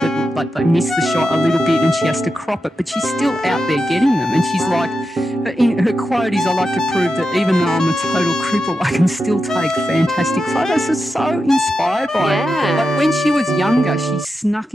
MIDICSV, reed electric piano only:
0, 0, Header, 1, 2, 480
1, 0, Start_track
1, 0, Tempo, 572519
1, 18, Time_signature, 4, 2, 24, 8
1, 11944, End_track
2, 0, Start_track
2, 0, Title_t, "Reed electric piano"
2, 0, Program_c, 0, 4
2, 12, Note_on_c, 0, 45, 102
2, 16, Note_on_c, 0, 59, 93
2, 17, Note_on_c, 0, 61, 89
2, 19, Note_on_c, 0, 67, 108
2, 370, Note_off_c, 0, 45, 0
2, 371, Note_off_c, 0, 59, 0
2, 372, Note_off_c, 0, 61, 0
2, 373, Note_off_c, 0, 67, 0
2, 488, Note_on_c, 0, 45, 107
2, 489, Note_on_c, 0, 59, 94
2, 489, Note_on_c, 0, 67, 115
2, 490, Note_on_c, 0, 61, 98
2, 758, Note_off_c, 0, 45, 0
2, 759, Note_off_c, 0, 59, 0
2, 759, Note_off_c, 0, 61, 0
2, 759, Note_off_c, 0, 67, 0
2, 851, Note_on_c, 0, 45, 83
2, 852, Note_on_c, 0, 59, 71
2, 853, Note_on_c, 0, 61, 72
2, 856, Note_on_c, 0, 66, 93
2, 1031, Note_off_c, 0, 45, 0
2, 1032, Note_off_c, 0, 59, 0
2, 1032, Note_off_c, 0, 61, 0
2, 1033, Note_off_c, 0, 66, 0
2, 1092, Note_on_c, 0, 45, 79
2, 1093, Note_on_c, 0, 67, 88
2, 1094, Note_on_c, 0, 59, 75
2, 1095, Note_on_c, 0, 61, 75
2, 1272, Note_off_c, 0, 45, 0
2, 1272, Note_off_c, 0, 67, 0
2, 1273, Note_off_c, 0, 59, 0
2, 1273, Note_off_c, 0, 61, 0
2, 1335, Note_on_c, 0, 45, 79
2, 1339, Note_on_c, 0, 59, 73
2, 1340, Note_on_c, 0, 61, 73
2, 1340, Note_on_c, 0, 67, 90
2, 1602, Note_off_c, 0, 45, 0
2, 1604, Note_off_c, 0, 59, 0
2, 1605, Note_off_c, 0, 61, 0
2, 1605, Note_off_c, 0, 67, 0
2, 1688, Note_on_c, 0, 45, 85
2, 1689, Note_on_c, 0, 59, 77
2, 1690, Note_on_c, 0, 69, 90
2, 1693, Note_on_c, 0, 61, 76
2, 1934, Note_off_c, 0, 45, 0
2, 1934, Note_off_c, 0, 59, 0
2, 1935, Note_off_c, 0, 69, 0
2, 1936, Note_off_c, 0, 61, 0
2, 2541, Note_on_c, 0, 45, 72
2, 2541, Note_on_c, 0, 59, 65
2, 2543, Note_on_c, 0, 61, 64
2, 2543, Note_on_c, 0, 67, 78
2, 2805, Note_off_c, 0, 59, 0
2, 2806, Note_off_c, 0, 45, 0
2, 2806, Note_off_c, 0, 61, 0
2, 2807, Note_off_c, 0, 67, 0
2, 2890, Note_on_c, 0, 45, 80
2, 2890, Note_on_c, 0, 61, 70
2, 2894, Note_on_c, 0, 59, 70
2, 2897, Note_on_c, 0, 67, 93
2, 3425, Note_off_c, 0, 61, 0
2, 3426, Note_off_c, 0, 45, 0
2, 3427, Note_off_c, 0, 59, 0
2, 3429, Note_off_c, 0, 67, 0
2, 3613, Note_on_c, 0, 45, 67
2, 3613, Note_on_c, 0, 61, 57
2, 3616, Note_on_c, 0, 59, 61
2, 3619, Note_on_c, 0, 67, 75
2, 3794, Note_off_c, 0, 45, 0
2, 3794, Note_off_c, 0, 61, 0
2, 3796, Note_off_c, 0, 59, 0
2, 3797, Note_off_c, 0, 67, 0
2, 3853, Note_on_c, 0, 45, 81
2, 3854, Note_on_c, 0, 67, 88
2, 3856, Note_on_c, 0, 59, 71
2, 3856, Note_on_c, 0, 61, 69
2, 4212, Note_off_c, 0, 45, 0
2, 4212, Note_off_c, 0, 67, 0
2, 4213, Note_off_c, 0, 59, 0
2, 4213, Note_off_c, 0, 61, 0
2, 4331, Note_on_c, 0, 45, 97
2, 4332, Note_on_c, 0, 59, 89
2, 4332, Note_on_c, 0, 61, 96
2, 4334, Note_on_c, 0, 67, 113
2, 4601, Note_off_c, 0, 45, 0
2, 4602, Note_off_c, 0, 59, 0
2, 4602, Note_off_c, 0, 61, 0
2, 4603, Note_off_c, 0, 67, 0
2, 4697, Note_on_c, 0, 45, 90
2, 4697, Note_on_c, 0, 59, 85
2, 4699, Note_on_c, 0, 61, 81
2, 4702, Note_on_c, 0, 67, 100
2, 4876, Note_off_c, 0, 45, 0
2, 4876, Note_off_c, 0, 59, 0
2, 4877, Note_off_c, 0, 61, 0
2, 4878, Note_off_c, 0, 67, 0
2, 4932, Note_on_c, 0, 59, 81
2, 4934, Note_on_c, 0, 61, 79
2, 4935, Note_on_c, 0, 45, 89
2, 4937, Note_on_c, 0, 67, 98
2, 5113, Note_off_c, 0, 59, 0
2, 5114, Note_off_c, 0, 61, 0
2, 5115, Note_off_c, 0, 45, 0
2, 5116, Note_off_c, 0, 67, 0
2, 5175, Note_on_c, 0, 45, 75
2, 5176, Note_on_c, 0, 61, 67
2, 5177, Note_on_c, 0, 59, 67
2, 5179, Note_on_c, 0, 67, 79
2, 5444, Note_off_c, 0, 45, 0
2, 5444, Note_off_c, 0, 61, 0
2, 5445, Note_off_c, 0, 59, 0
2, 5446, Note_off_c, 0, 67, 0
2, 5532, Note_on_c, 0, 45, 81
2, 5536, Note_on_c, 0, 59, 70
2, 5536, Note_on_c, 0, 61, 71
2, 5539, Note_on_c, 0, 67, 93
2, 6156, Note_off_c, 0, 45, 0
2, 6158, Note_off_c, 0, 59, 0
2, 6158, Note_off_c, 0, 61, 0
2, 6159, Note_off_c, 0, 67, 0
2, 6373, Note_on_c, 0, 45, 74
2, 6374, Note_on_c, 0, 59, 68
2, 6381, Note_on_c, 0, 61, 66
2, 6381, Note_on_c, 0, 64, 79
2, 6643, Note_off_c, 0, 45, 0
2, 6643, Note_off_c, 0, 59, 0
2, 6647, Note_off_c, 0, 61, 0
2, 6647, Note_off_c, 0, 64, 0
2, 6735, Note_on_c, 0, 59, 73
2, 6738, Note_on_c, 0, 45, 84
2, 6739, Note_on_c, 0, 61, 70
2, 6740, Note_on_c, 0, 67, 91
2, 7268, Note_off_c, 0, 59, 0
2, 7270, Note_off_c, 0, 45, 0
2, 7271, Note_off_c, 0, 61, 0
2, 7271, Note_off_c, 0, 67, 0
2, 7462, Note_on_c, 0, 45, 77
2, 7462, Note_on_c, 0, 61, 75
2, 7463, Note_on_c, 0, 59, 75
2, 7467, Note_on_c, 0, 67, 91
2, 7640, Note_off_c, 0, 45, 0
2, 7640, Note_off_c, 0, 59, 0
2, 7640, Note_off_c, 0, 61, 0
2, 7642, Note_off_c, 0, 67, 0
2, 7709, Note_on_c, 0, 45, 97
2, 7709, Note_on_c, 0, 59, 82
2, 7710, Note_on_c, 0, 61, 88
2, 7712, Note_on_c, 0, 66, 101
2, 8060, Note_off_c, 0, 45, 0
2, 8060, Note_off_c, 0, 59, 0
2, 8060, Note_off_c, 0, 61, 0
2, 8061, Note_off_c, 0, 66, 0
2, 8186, Note_on_c, 0, 59, 76
2, 8186, Note_on_c, 0, 61, 80
2, 8186, Note_on_c, 0, 67, 86
2, 8187, Note_on_c, 0, 45, 79
2, 8449, Note_off_c, 0, 45, 0
2, 8449, Note_off_c, 0, 59, 0
2, 8449, Note_off_c, 0, 61, 0
2, 8449, Note_off_c, 0, 67, 0
2, 8535, Note_on_c, 0, 45, 74
2, 8535, Note_on_c, 0, 59, 71
2, 8538, Note_on_c, 0, 61, 72
2, 8541, Note_on_c, 0, 64, 80
2, 8715, Note_off_c, 0, 45, 0
2, 8715, Note_off_c, 0, 59, 0
2, 8716, Note_off_c, 0, 61, 0
2, 8718, Note_off_c, 0, 64, 0
2, 8776, Note_on_c, 0, 45, 72
2, 8780, Note_on_c, 0, 59, 70
2, 8780, Note_on_c, 0, 67, 85
2, 8782, Note_on_c, 0, 61, 71
2, 8955, Note_off_c, 0, 45, 0
2, 8957, Note_off_c, 0, 67, 0
2, 8958, Note_off_c, 0, 59, 0
2, 8958, Note_off_c, 0, 61, 0
2, 9015, Note_on_c, 0, 45, 76
2, 9018, Note_on_c, 0, 59, 64
2, 9019, Note_on_c, 0, 67, 79
2, 9020, Note_on_c, 0, 61, 67
2, 9283, Note_off_c, 0, 45, 0
2, 9285, Note_off_c, 0, 59, 0
2, 9285, Note_off_c, 0, 67, 0
2, 9286, Note_off_c, 0, 61, 0
2, 9373, Note_on_c, 0, 45, 93
2, 9377, Note_on_c, 0, 59, 79
2, 9381, Note_on_c, 0, 61, 82
2, 9381, Note_on_c, 0, 67, 97
2, 9617, Note_off_c, 0, 45, 0
2, 9619, Note_off_c, 0, 59, 0
2, 9621, Note_off_c, 0, 61, 0
2, 9621, Note_off_c, 0, 67, 0
2, 10219, Note_on_c, 0, 64, 65
2, 10220, Note_on_c, 0, 60, 65
2, 10220, Note_on_c, 0, 66, 76
2, 10221, Note_on_c, 0, 50, 69
2, 10485, Note_off_c, 0, 60, 0
2, 10485, Note_off_c, 0, 64, 0
2, 10486, Note_off_c, 0, 50, 0
2, 10486, Note_off_c, 0, 66, 0
2, 10578, Note_on_c, 0, 60, 72
2, 10580, Note_on_c, 0, 50, 82
2, 10581, Note_on_c, 0, 64, 73
2, 10582, Note_on_c, 0, 66, 83
2, 11109, Note_off_c, 0, 60, 0
2, 11110, Note_off_c, 0, 50, 0
2, 11110, Note_off_c, 0, 64, 0
2, 11111, Note_off_c, 0, 66, 0
2, 11296, Note_on_c, 0, 50, 73
2, 11297, Note_on_c, 0, 60, 73
2, 11298, Note_on_c, 0, 64, 77
2, 11302, Note_on_c, 0, 66, 91
2, 11476, Note_off_c, 0, 50, 0
2, 11476, Note_off_c, 0, 60, 0
2, 11477, Note_off_c, 0, 64, 0
2, 11479, Note_off_c, 0, 66, 0
2, 11541, Note_on_c, 0, 50, 95
2, 11541, Note_on_c, 0, 64, 85
2, 11543, Note_on_c, 0, 60, 85
2, 11545, Note_on_c, 0, 69, 103
2, 11895, Note_off_c, 0, 50, 0
2, 11895, Note_off_c, 0, 60, 0
2, 11895, Note_off_c, 0, 64, 0
2, 11896, Note_off_c, 0, 69, 0
2, 11944, End_track
0, 0, End_of_file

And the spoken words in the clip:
that like they miss the shot a little bit and she has to crop it, but she's still out there getting them. And she's like, her, in, her quote is, "I like to prove that even though I'm a total cripple, I can still take fantastic photos." So so inspired by Yeah. it. Like when she was younger, she snuck